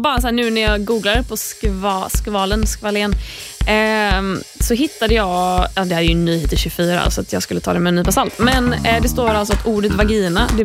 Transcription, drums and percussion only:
0.17 kick medium
0.42 open hi-hat loud
0.67 kick loud
0.90 open hi-hat loud
1.15 kick loud
1.41 open hi-hat loud
1.65 kick loud
1.90 open hi-hat medium
2.15 kick loud
2.38 open hi-hat medium
2.52 kick soft
2.63 kick loud
2.88 open hi-hat medium
3.12 kick loud
3.38 open hi-hat loud
3.61 kick loud
3.86 open hi-hat loud
4.11 kick loud
4.35 open hi-hat medium
4.61 kick loud
4.84 open hi-hat loud
5.09 kick loud
5.33 open hi-hat loud
5.58 kick loud
5.83 open hi-hat loud
6.08 kick loud
6.32 open hi-hat loud
6.45 kick medium
6.56 kick loud
6.82 open hi-hat loud
7.06 kick loud
7.31 open hi-hat loud
8.05 kick loud
8.05 crash medium
8.29 open hi-hat loud
8.53 kick loud
8.53 clap loud
8.78 open hi-hat medium
9.03 kick loud
9.26 open hi-hat loud
9.26 high woodblock medium
9.52 kick loud
9.52 clap loud
9.76 open hi-hat loud
10.01 kick loud
10.26 open hi-hat loud
10.38 kick medium
10.50 kick loud
10.50 clap loud

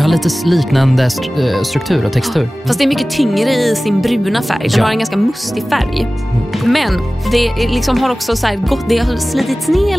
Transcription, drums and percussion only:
5.80 kick loud
5.80 closed hi-hat medium
6.18 shaker soft
6.52 finger snap medium
6.52 snare loud
6.52 closed hi-hat medium
6.87 kick medium
6.87 shaker soft
7.23 closed hi-hat medium
7.60 shaker medium
7.94 finger snap medium
7.94 snare loud
7.94 closed hi-hat medium
8.31 closed hi-hat soft
8.31 shaker soft
8.66 kick loud
8.66 closed hi-hat medium
9.03 kick medium
9.03 shaker soft
9.38 finger snap medium
9.38 snare loud
9.38 closed hi-hat medium
9.73 kick medium
9.73 shaker soft

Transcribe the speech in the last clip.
har lite liknande eh, struktur och textur. Mm. Fast det är mycket tyngre i sin bruna färg. Den Ja. har en ganska mustig färg. Mm. Men det liksom har också så gått, det har slitits ner